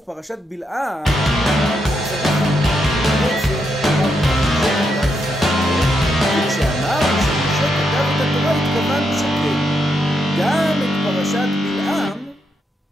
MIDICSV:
0, 0, Header, 1, 4, 480
1, 0, Start_track
1, 0, Key_signature, -2, "minor"
1, 0, Tempo, 396563
1, 1289, Time_signature, 4, 2, 24, 8
1, 15283, End_track
2, 0, Start_track
2, 0, Title_t, "Overdriven electric guitar"
2, 0, Program_c, 0, 29
2, 1277, Note_on_c, 0, 43, 84
2, 1286, Note_on_c, 0, 50, 84
2, 1291, Note_on_c, 0, 55, 102
2, 1515, Note_off_c, 0, 43, 0
2, 1520, Note_off_c, 0, 50, 0
2, 1522, Note_off_c, 0, 55, 0
2, 1526, Note_on_c, 0, 46, 101
2, 1530, Note_on_c, 0, 53, 93
2, 1537, Note_on_c, 0, 58, 98
2, 1746, Note_off_c, 0, 46, 0
2, 1751, Note_on_c, 0, 50, 75
2, 1754, Note_off_c, 0, 53, 0
2, 1756, Note_off_c, 0, 58, 0
2, 1758, Note_on_c, 0, 57, 89
2, 1761, Note_on_c, 0, 62, 90
2, 1992, Note_off_c, 0, 50, 0
2, 1995, Note_off_c, 0, 57, 0
2, 1997, Note_off_c, 0, 62, 0
2, 2703, Note_on_c, 0, 43, 71
2, 2710, Note_on_c, 0, 50, 70
2, 2906, Note_off_c, 0, 43, 0
2, 2910, Note_off_c, 0, 50, 0
2, 2947, Note_on_c, 0, 43, 68
2, 2952, Note_on_c, 0, 50, 75
2, 3148, Note_off_c, 0, 43, 0
2, 3151, Note_off_c, 0, 50, 0
2, 3194, Note_on_c, 0, 43, 94
2, 3195, Note_on_c, 0, 50, 91
2, 3203, Note_on_c, 0, 55, 102
2, 3413, Note_off_c, 0, 50, 0
2, 3418, Note_on_c, 0, 46, 90
2, 3422, Note_off_c, 0, 55, 0
2, 3427, Note_on_c, 0, 53, 108
2, 3431, Note_on_c, 0, 58, 105
2, 3432, Note_off_c, 0, 43, 0
2, 3664, Note_off_c, 0, 46, 0
2, 3668, Note_on_c, 0, 50, 88
2, 3669, Note_off_c, 0, 53, 0
2, 3671, Note_off_c, 0, 58, 0
2, 3679, Note_on_c, 0, 57, 93
2, 3686, Note_on_c, 0, 62, 105
2, 3909, Note_off_c, 0, 50, 0
2, 3915, Note_off_c, 0, 57, 0
2, 3918, Note_off_c, 0, 62, 0
2, 4636, Note_on_c, 0, 43, 65
2, 4646, Note_on_c, 0, 50, 83
2, 4832, Note_off_c, 0, 43, 0
2, 4837, Note_off_c, 0, 50, 0
2, 4881, Note_on_c, 0, 43, 56
2, 4890, Note_on_c, 0, 50, 67
2, 5075, Note_off_c, 0, 43, 0
2, 5080, Note_off_c, 0, 50, 0
2, 5126, Note_on_c, 0, 48, 95
2, 5133, Note_on_c, 0, 55, 93
2, 5140, Note_on_c, 0, 60, 103
2, 5358, Note_off_c, 0, 48, 0
2, 5362, Note_off_c, 0, 55, 0
2, 5366, Note_off_c, 0, 60, 0
2, 5369, Note_on_c, 0, 51, 108
2, 5379, Note_on_c, 0, 58, 102
2, 5380, Note_on_c, 0, 63, 101
2, 5586, Note_off_c, 0, 58, 0
2, 5590, Note_on_c, 0, 55, 90
2, 5596, Note_off_c, 0, 63, 0
2, 5600, Note_off_c, 0, 51, 0
2, 5601, Note_on_c, 0, 62, 92
2, 5603, Note_on_c, 0, 67, 101
2, 5831, Note_off_c, 0, 55, 0
2, 5837, Note_off_c, 0, 62, 0
2, 5838, Note_off_c, 0, 67, 0
2, 6556, Note_on_c, 0, 53, 103
2, 6566, Note_on_c, 0, 60, 101
2, 6570, Note_on_c, 0, 65, 93
2, 7034, Note_off_c, 0, 53, 0
2, 7039, Note_on_c, 0, 48, 95
2, 7040, Note_off_c, 0, 60, 0
2, 7042, Note_off_c, 0, 65, 0
2, 7050, Note_on_c, 0, 55, 99
2, 7053, Note_on_c, 0, 60, 100
2, 7277, Note_off_c, 0, 48, 0
2, 7282, Note_off_c, 0, 55, 0
2, 7284, Note_off_c, 0, 60, 0
2, 7286, Note_on_c, 0, 51, 99
2, 7296, Note_on_c, 0, 58, 93
2, 7302, Note_on_c, 0, 63, 99
2, 7518, Note_off_c, 0, 58, 0
2, 7521, Note_off_c, 0, 51, 0
2, 7523, Note_on_c, 0, 55, 82
2, 7524, Note_off_c, 0, 63, 0
2, 7529, Note_on_c, 0, 62, 87
2, 7539, Note_on_c, 0, 67, 98
2, 7759, Note_off_c, 0, 55, 0
2, 7762, Note_off_c, 0, 62, 0
2, 7767, Note_off_c, 0, 67, 0
2, 8488, Note_on_c, 0, 53, 90
2, 8498, Note_on_c, 0, 60, 96
2, 8504, Note_on_c, 0, 65, 95
2, 8717, Note_on_c, 0, 43, 90
2, 8725, Note_off_c, 0, 53, 0
2, 8730, Note_on_c, 0, 50, 96
2, 8735, Note_off_c, 0, 60, 0
2, 8738, Note_off_c, 0, 65, 0
2, 8743, Note_on_c, 0, 55, 96
2, 8754, Note_on_c, 0, 58, 101
2, 8768, Note_on_c, 0, 62, 108
2, 14565, Note_off_c, 0, 43, 0
2, 14577, Note_off_c, 0, 50, 0
2, 14591, Note_off_c, 0, 55, 0
2, 14602, Note_off_c, 0, 58, 0
2, 14616, Note_off_c, 0, 62, 0
2, 15283, End_track
3, 0, Start_track
3, 0, Title_t, "Picked electric bass"
3, 0, Program_c, 1, 34
3, 1291, Note_on_c, 1, 31, 90
3, 1513, Note_off_c, 1, 31, 0
3, 1523, Note_on_c, 1, 34, 97
3, 1748, Note_off_c, 1, 34, 0
3, 1763, Note_on_c, 1, 38, 100
3, 1988, Note_off_c, 1, 38, 0
3, 2725, Note_on_c, 1, 31, 71
3, 2948, Note_off_c, 1, 31, 0
3, 2962, Note_on_c, 1, 31, 72
3, 3187, Note_off_c, 1, 31, 0
3, 3200, Note_on_c, 1, 31, 96
3, 3426, Note_off_c, 1, 31, 0
3, 3439, Note_on_c, 1, 34, 88
3, 3665, Note_off_c, 1, 34, 0
3, 3684, Note_on_c, 1, 38, 98
3, 3907, Note_off_c, 1, 38, 0
3, 4644, Note_on_c, 1, 31, 78
3, 4868, Note_off_c, 1, 31, 0
3, 4887, Note_on_c, 1, 31, 84
3, 5110, Note_off_c, 1, 31, 0
3, 5122, Note_on_c, 1, 36, 95
3, 5347, Note_off_c, 1, 36, 0
3, 5362, Note_on_c, 1, 39, 100
3, 5587, Note_off_c, 1, 39, 0
3, 5598, Note_on_c, 1, 43, 104
3, 5825, Note_off_c, 1, 43, 0
3, 6560, Note_on_c, 1, 41, 91
3, 7011, Note_off_c, 1, 41, 0
3, 7039, Note_on_c, 1, 36, 94
3, 7267, Note_off_c, 1, 36, 0
3, 7285, Note_on_c, 1, 39, 95
3, 7510, Note_off_c, 1, 39, 0
3, 7525, Note_on_c, 1, 43, 97
3, 7751, Note_off_c, 1, 43, 0
3, 8494, Note_on_c, 1, 41, 86
3, 8716, Note_off_c, 1, 41, 0
3, 8728, Note_on_c, 1, 31, 92
3, 14528, Note_off_c, 1, 31, 0
3, 15283, End_track
4, 0, Start_track
4, 0, Title_t, "Drums"
4, 1289, Note_on_c, 9, 36, 105
4, 1290, Note_on_c, 9, 49, 82
4, 1410, Note_off_c, 9, 36, 0
4, 1411, Note_off_c, 9, 49, 0
4, 1524, Note_on_c, 9, 49, 58
4, 1525, Note_on_c, 9, 38, 30
4, 1527, Note_on_c, 9, 36, 105
4, 1645, Note_off_c, 9, 49, 0
4, 1646, Note_off_c, 9, 38, 0
4, 1648, Note_off_c, 9, 36, 0
4, 1768, Note_on_c, 9, 49, 79
4, 1769, Note_on_c, 9, 38, 114
4, 1889, Note_off_c, 9, 49, 0
4, 1890, Note_off_c, 9, 38, 0
4, 2005, Note_on_c, 9, 49, 62
4, 2126, Note_off_c, 9, 49, 0
4, 2242, Note_on_c, 9, 49, 87
4, 2243, Note_on_c, 9, 36, 97
4, 2363, Note_off_c, 9, 49, 0
4, 2365, Note_off_c, 9, 36, 0
4, 2484, Note_on_c, 9, 49, 63
4, 2605, Note_off_c, 9, 49, 0
4, 2721, Note_on_c, 9, 49, 79
4, 2722, Note_on_c, 9, 38, 114
4, 2842, Note_off_c, 9, 49, 0
4, 2843, Note_off_c, 9, 38, 0
4, 2960, Note_on_c, 9, 49, 62
4, 3081, Note_off_c, 9, 49, 0
4, 3199, Note_on_c, 9, 49, 79
4, 3201, Note_on_c, 9, 36, 106
4, 3320, Note_off_c, 9, 49, 0
4, 3322, Note_off_c, 9, 36, 0
4, 3443, Note_on_c, 9, 36, 104
4, 3446, Note_on_c, 9, 49, 59
4, 3447, Note_on_c, 9, 38, 33
4, 3565, Note_off_c, 9, 36, 0
4, 3567, Note_off_c, 9, 49, 0
4, 3568, Note_off_c, 9, 38, 0
4, 3685, Note_on_c, 9, 49, 78
4, 3686, Note_on_c, 9, 38, 104
4, 3806, Note_off_c, 9, 38, 0
4, 3806, Note_off_c, 9, 49, 0
4, 3806, Note_on_c, 9, 38, 28
4, 3922, Note_on_c, 9, 49, 57
4, 3927, Note_off_c, 9, 38, 0
4, 4043, Note_off_c, 9, 49, 0
4, 4160, Note_on_c, 9, 49, 78
4, 4163, Note_on_c, 9, 36, 102
4, 4281, Note_off_c, 9, 49, 0
4, 4284, Note_off_c, 9, 36, 0
4, 4406, Note_on_c, 9, 49, 52
4, 4527, Note_off_c, 9, 49, 0
4, 4647, Note_on_c, 9, 49, 74
4, 4648, Note_on_c, 9, 38, 114
4, 4768, Note_off_c, 9, 49, 0
4, 4769, Note_off_c, 9, 38, 0
4, 4884, Note_on_c, 9, 49, 62
4, 5005, Note_off_c, 9, 49, 0
4, 5123, Note_on_c, 9, 49, 81
4, 5125, Note_on_c, 9, 36, 105
4, 5244, Note_off_c, 9, 49, 0
4, 5246, Note_off_c, 9, 36, 0
4, 5363, Note_on_c, 9, 36, 96
4, 5363, Note_on_c, 9, 49, 60
4, 5364, Note_on_c, 9, 38, 31
4, 5484, Note_off_c, 9, 36, 0
4, 5484, Note_off_c, 9, 49, 0
4, 5485, Note_off_c, 9, 38, 0
4, 5599, Note_on_c, 9, 49, 74
4, 5601, Note_on_c, 9, 38, 111
4, 5720, Note_off_c, 9, 49, 0
4, 5722, Note_off_c, 9, 38, 0
4, 5725, Note_on_c, 9, 38, 31
4, 5843, Note_on_c, 9, 49, 59
4, 5846, Note_off_c, 9, 38, 0
4, 5964, Note_off_c, 9, 49, 0
4, 6086, Note_on_c, 9, 36, 111
4, 6087, Note_on_c, 9, 49, 79
4, 6207, Note_off_c, 9, 36, 0
4, 6208, Note_off_c, 9, 49, 0
4, 6324, Note_on_c, 9, 49, 65
4, 6445, Note_off_c, 9, 49, 0
4, 6560, Note_on_c, 9, 49, 82
4, 6561, Note_on_c, 9, 38, 109
4, 6681, Note_off_c, 9, 49, 0
4, 6682, Note_off_c, 9, 38, 0
4, 6797, Note_on_c, 9, 49, 67
4, 6918, Note_off_c, 9, 49, 0
4, 7039, Note_on_c, 9, 49, 85
4, 7043, Note_on_c, 9, 36, 115
4, 7160, Note_off_c, 9, 49, 0
4, 7164, Note_off_c, 9, 36, 0
4, 7280, Note_on_c, 9, 49, 65
4, 7285, Note_on_c, 9, 36, 101
4, 7401, Note_off_c, 9, 49, 0
4, 7406, Note_off_c, 9, 36, 0
4, 7519, Note_on_c, 9, 49, 76
4, 7521, Note_on_c, 9, 38, 104
4, 7641, Note_off_c, 9, 49, 0
4, 7642, Note_off_c, 9, 38, 0
4, 7768, Note_on_c, 9, 49, 61
4, 7889, Note_off_c, 9, 49, 0
4, 8010, Note_on_c, 9, 36, 112
4, 8013, Note_on_c, 9, 49, 82
4, 8131, Note_off_c, 9, 36, 0
4, 8134, Note_off_c, 9, 49, 0
4, 8251, Note_on_c, 9, 49, 58
4, 8372, Note_off_c, 9, 49, 0
4, 8490, Note_on_c, 9, 49, 74
4, 8492, Note_on_c, 9, 38, 103
4, 8612, Note_off_c, 9, 49, 0
4, 8613, Note_off_c, 9, 38, 0
4, 8731, Note_on_c, 9, 57, 86
4, 8732, Note_on_c, 9, 36, 102
4, 8852, Note_off_c, 9, 57, 0
4, 8853, Note_off_c, 9, 36, 0
4, 15283, End_track
0, 0, End_of_file